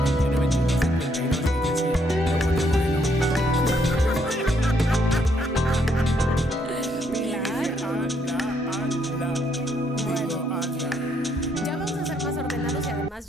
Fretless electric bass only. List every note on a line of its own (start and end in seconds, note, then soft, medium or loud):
0.00 0.15 C#2 loud
0.19 0.50 C#2 medium
0.50 0.77 B1 medium
0.82 0.97 E2 medium
1.94 3.03 E2 loud
3.03 3.94 B1 loud
4.47 5.20 A1 loud
5.56 6.15 E1 medium
6.19 6.46 E1 medium